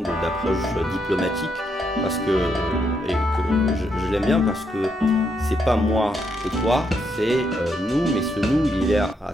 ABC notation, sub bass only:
X:1
M:4/4
L:1/16
Q:"Swing 16ths" 1/4=79
K:G
V:1 name="Sub bass" clef=bass
G,,,2 B,,,2 A,,,3 z2 G,,, A,,,2 B,,,2 C,, z | D,,2 C,,2 B,,,3 z3 A,,,2 D,,3 z | G,,,2 B,,,2 A,,,3 z2 G,,, A,,,2 B,,,2 C,, z |]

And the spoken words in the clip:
d'approche euh, Mhm. diplomatique parce que, euh, et que, que je, je l'aime bien parce que c'est pas moi et toi, c'est euh, nous, mais ce nous, il est à, à